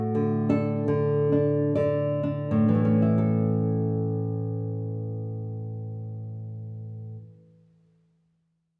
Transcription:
Already playing: A2 A3 F#4
0.15 D3
0.49 D4 A4
0.88 D3
1.32 D4
1.75 D3 D5
2.23 D4
2.51 A2
2.68 E3
2.75 A3
2.85 C#4
3.02 E4
3.18 A4

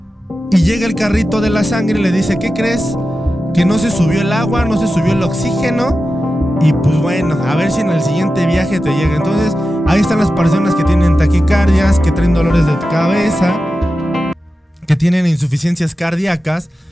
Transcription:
0.30 C3 F3 A3 C4 D4, cabasa
0.48 cabasa
0.62 djembe tone, djembe bass, cabasa
0.81 cabasa
0.95 C4, cabasa
1.13 djembe tone, djembe bass
1.29 G3, cabasa
1.45 djembe slap, djembe tone, cabasa
1.62 cabasa
1.80 cabasa
1.93 F4, djembe tone, cabasa
2.12 C4, cabasa
2.27 E4, cabasa
2.45 C4
2.60 G3, cabasa
2.78 E4, cabasa
2.93 E3 G3 C4 E4, cabasa
3.11 cabasa
3.26 djembe bass, cabasa
3.44 cabasa
3.59 C4, cabasa
3.77 cabasa
3.92 G3, cabasa
4.09 djembe slap, djembe tone, cabasa
4.26 cabasa
4.43 cabasa
4.58 E4, djembe slap, djembe bass, cabasa
4.76 C4, cabasa
4.91 E4, cabasa
5.09 C4, cabasa
5.24 G3, cabasa
5.42 E4, cabasa
5.57 F3 A3 C4 D4, cabasa
5.75 cabasa
5.90 djembe tone, djembe bass, cabasa
6.08 cabasa
6.23 C4, cabasa
6.40 djembe tone, djembe bass, cabasa
6.56 G3, cabasa
6.73 djembe slap, djembe tone, cabasa
6.89 cabasa
7.07 cabasa
7.21 F4, djembe tone, cabasa
7.40 C4, cabasa
7.55 E4, cabasa
7.73 C4, cabasa
7.88 G3, cabasa
8.05 E4, cabasa
8.21 E3 G3 C4 E4, cabasa
8.38 cabasa
8.53 djembe tone, djembe bass, cabasa
8.71 cabasa
8.87 C4, cabasa
9.04 djembe bass, cabasa
9.20 G3, cabasa
9.37 djembe slap, djembe tone, cabasa
9.53 cabasa
9.71 cabasa
9.86 G4, djembe slap, djembe bass, cabasa
10.03 C4, cabasa
10.19 G4, cabasa
10.36 G3, djembe slap, cabasa
10.52 D4, cabasa
10.69 G4, cabasa
10.84 D2 F3 A3 C4 D4, cabasa
11.03 cabasa
11.17 djembe tone, djembe bass, cabasa
11.36 cabasa
11.50 C4, cabasa
11.68 djembe tone, djembe bass, cabasa
11.83 D2 G3, cabasa
12.01 djembe slap, djembe tone, cabasa
12.17 A1, cabasa
12.34 cabasa
12.49 A1 F4, djembe tone, cabasa
12.67 C4, cabasa
12.82 E4, cabasa
13.00 C4, cabasa
13.15 G3, cabasa
13.33 E4, cabasa
13.48 E3 G3 C4 E4, cabasa
13.66 cabasa
13.81 djembe bass, cabasa
13.99 cabasa
14.14 C4, cabasa

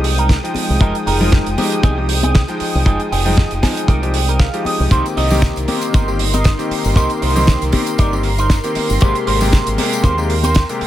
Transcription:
Already playing: C2 G#3 G5 D#6
0.04 muted clean electric guitar stroke, open hi-hat
0.18 D#4 G4 A#4, closed hi-hat
0.29 kick, snare, closed hi-hat
0.43 F3 G#3 D#4 G5, closed hi-hat
0.55 muted clean electric guitar stroke, muted fingered electric bass stroke, open hi-hat, high conga
0.70 C2
0.80 F1 F3 G#3 D#4 G4 A#4 G5, kick, closed hi-hat
0.95 closed hi-hat
1.06 F1 D#4 G4 A#4, open hi-hat
1.20 F3 G#3 D#4 G5, low conga
1.32 kick, snare, closed hi-hat
1.46 F1, closed hi-hat
1.57 F3 G#3 D#4 G4, open hi-hat, high conga
1.72 closed hi-hat
1.83 C2 D#4 G4 G#4, kick, closed hi-hat, high conga
1.97 F3 G#3 D#4 G4
2.09 muted clean electric guitar stroke, open hi-hat
2.23 D#4 G4 G#4, closed hi-hat, high conga
2.35 kick, snare, closed hi-hat
2.48 F3 G#3 D#4 G5, closed hi-hat
2.60 muted clean electric guitar stroke, muted fingered electric bass stroke, open hi-hat
2.75 C2
2.85 F1 F3 G#3 D#4 G4 G#4 G5, kick, closed hi-hat
3.00 closed hi-hat
3.11 F1 D#4 G4 G#4, open hi-hat
3.25 F3 G#3 D#4 G5, low conga
3.37 kick, snare, closed hi-hat
3.51 F1, closed hi-hat
3.62 F3 G#3 D#4 G#5, kick, snare, open hi-hat, high conga
3.77 closed hi-hat
3.88 C2 D#4 G4 A#4 G5, kick, closed hi-hat
4.02 F3 G#3 D#4 G4, closed hi-hat
4.14 muted clean electric guitar stroke, open hi-hat
4.28 D#4 G4 A#4, closed hi-hat
4.40 F5, kick, snare, closed hi-hat
4.53 F3 G#3 D#4 G4, closed hi-hat
4.65 D#5, muted clean electric guitar stroke, muted fingered electric bass stroke, open hi-hat, high conga
4.80 C2
4.91 C2 D#3 A#3 C4 D#4 G4 A#4 C5 C6, kick, closed hi-hat, tambourine
5.06 closed hi-hat, tambourine
5.17 C2 D#4 A#4 D#5, open hi-hat
5.30 D#3 A#3 C4 G4, tambourine, low conga
5.42 kick, snare, closed hi-hat, tambourine
5.56 C2, closed hi-hat, tambourine
5.68 D#3 A#3 C4 G4, open hi-hat, high conga
5.82 closed hi-hat, tambourine
5.93 G1 D#4 A#4 C5, kick, closed hi-hat, tambourine, high conga
6.07 D#3 A#3 C4 G4, tambourine
6.19 muted clean electric guitar stroke, open hi-hat
6.33 D#4 A#4 D#5, closed hi-hat, tambourine, high conga
6.44 kick, snare, closed hi-hat, tambourine
6.58 D#3 A#3 C4 G4, closed hi-hat, tambourine
6.70 muted clean electric guitar stroke, muted fingered electric bass stroke, open hi-hat
6.85 G1, tambourine
6.95 C2 D#3 A#3 C4 D#4 G4 A#4 C5, kick, closed hi-hat, tambourine
7.10 closed hi-hat, tambourine
7.22 C2 D#4 A#4 C5, open hi-hat
7.35 D#3 A#3 C4 G4, tambourine, low conga
7.47 kick, snare, closed hi-hat, tambourine
7.61 C2, closed hi-hat, tambourine
7.72 D#3 A#3 C4 G4, kick, open hi-hat, high conga
7.87 closed hi-hat, tambourine
7.98 G1 D#4 A#4 D5, kick, closed hi-hat, tambourine
8.12 D#3 A#3 C4 G4, tambourine
8.23 muted clean electric guitar stroke, open hi-hat
8.38 D#4 A#4 C5, closed hi-hat, tambourine
8.50 kick, snare, closed hi-hat, tambourine
8.64 D#3 A#3 C4 G4, closed hi-hat, tambourine
8.75 muted clean electric guitar stroke, muted fingered electric bass stroke, open hi-hat, high conga
8.90 G1, tambourine
9.00 G#1 C3 G#3 A#3 G4 A#4 C5 G5, kick, closed hi-hat, tambourine
9.15 closed hi-hat, tambourine
9.27 G#1 G4 A#4 C5, open hi-hat
9.41 C3 G#3 A#3 G4, tambourine, low conga
9.52 kick, snare, closed hi-hat, tambourine
9.67 G#1, closed hi-hat, tambourine
9.78 C3 G#3 A#3 G4, open hi-hat, high conga
9.93 closed hi-hat, tambourine
10.03 D#2 G4 A#4 C5, kick, closed hi-hat, tambourine, high conga
10.17 C3 G#3 A#3 G4, tambourine
10.29 muted clean electric guitar stroke, open hi-hat
10.43 G4 A#4 C5, closed hi-hat, tambourine, high conga
10.55 kick, snare, closed hi-hat, tambourine
10.69 C3 G#3 A#3 G4, closed hi-hat, tambourine
10.81 muted clean electric guitar stroke, muted fingered electric bass stroke, open hi-hat

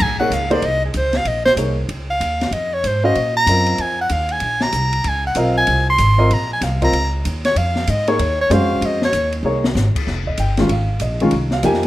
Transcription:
0.00 A#1 G#5, kick, crash
0.19 A#3 D#4 G#4 C#5 F#5
0.30 C#2 F5, hi-hat pedal, ride
0.50 A#3 D#4 G#4 C5 D5, ride
0.62 C2 D#5, ride
0.86 G#4
0.94 C#2 C5, hi-hat pedal, ride
1.13 snare, ride
1.17 F5
1.25 A#1 D#5, ride
1.45 C5, snare
1.56 C2 A#3 D#4 G#4 C#5, hi-hat pedal, ride
1.89 C#2, ride
2.10 F5
2.20 D#2, hi-hat pedal, ride
2.41 snare, ride
2.51 F2 D#5, ride
2.74 C#5
2.84 G#2 C5, hi-hat pedal, ride
3.04 C#4 F#4 C5 D#5 F5
3.15 A#2, ride
3.37 A#5
3.46 F#2 C4 F4 A#4 D#5, hi-hat pedal, ride
3.66 ride
3.78 F2 G#5, ride
4.01 F#5
4.09 D#2 F5, hi-hat pedal, ride
4.29 G#5, ride
4.40 A#1, ride
4.61 A#5, snare
4.72 C2, hi-hat pedal, ride
4.93 ride
5.04 C#2, ride
5.08 G#5
5.27 F#5
5.35 B1 C4 F4 A#4 D#5, hi-hat pedal, ride
5.39 F5
5.57 G#5
5.67 C2, ride
5.90 C6
5.98 G#1, hi-hat pedal, ride
6.18 C4 F4 A#4 D#5
6.31 A#1 A#5, ride
6.53 G#5
6.61 C2 F5, snare, hi-hat pedal, ride
6.82 C4 F4 A#4 D#5 A#5, kick, ride
6.93 C#2, ride
7.25 D#2, hi-hat pedal, ride
7.45 C#5, snare, ride
7.56 F2 F5, ride
7.76 snare
7.87 G#2 D#5, hi-hat pedal, ride
8.07 A#3 D#4 G#4 C#5, ride
8.19 D#2, ride
8.41 C#5
8.50 F#2 G#3 C#4 F#4 C5 F5, hi-hat pedal, ride
8.61 F2
8.72 C#2
8.81 F2, ride
8.86 D#5
9.02 C#5, snare
9.13 D#2, hi-hat pedal, ride
9.32 ride
9.43 C2 A#3 D#4 G#4 C#5
9.64 snare
9.75 G#1, snare, hi-hat pedal
9.95 muted upright bass stroke, kick, crash
10.07 F1, snare
10.27 D#5, kick
10.37 G1 G5, hi-hat pedal, ride
10.57 D#3 G#3 C#4 F4, snare, ride
10.69 G#1 F5, ride
11.00 A#1 D#5, hi-hat pedal, ride
11.20 D#3 G#3 C#4 F4, ride
11.31 C2, ride
11.51 F5, snare
11.63 F2 F3 A#3 D#4 G4 G#5, hi-hat pedal, ride
11.74 snare
11.83 ride

